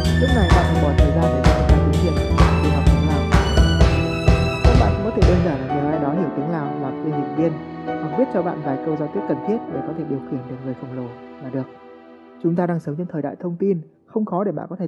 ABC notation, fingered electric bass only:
X:1
M:4/4
L:1/16
Q:"Swing 16ths" 1/4=125
K:Em
V:1 name="Fingered electric bass" clef=bass
E,,3 E,, E,,4 E,,6 E,,2- | E,,3 E,, E,,4 E,,6 E,,2 | E,,,2 z2 E,,,2 z E,,, E,,,2 z2 E,,,2 z2 | z16 |
z16 | z16 | z16 |]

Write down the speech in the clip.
Lúc này bạn phải bỏ thời gian để dạy anh ta tiếng Việt hoặc đi học tiếng Lào. Xong bạn cũng có thể đơn giản là nhờ ai đó hiểu tiếng Lào làm phiên dịch viên hoặc viết cho bạn vài câu giao tiếp cần thiết để có thể điều khiển được người khổng lồ là được. Chúng ta đang sống trong thời đại thông tin, không khó để bạn có thể